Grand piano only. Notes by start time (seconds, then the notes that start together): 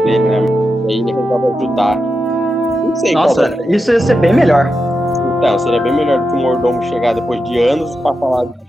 0.05 C3 G3 A#3 D4
0.10 E4
1.61 A#3 C4 E4
3.99 F2 C3
4.04 G3 A3
4.09 D4 F4
5.21 G4
5.28 C5
5.37 E5
5.45 G5
5.56 C6
5.67 E6
5.78 G6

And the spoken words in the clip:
dele, né? E aí ele resolve ajudar. Não sei Nossa, isso ia ser bem melhor. Então, seria bem melhor do que o mordomo chegar depois de anos pra falar do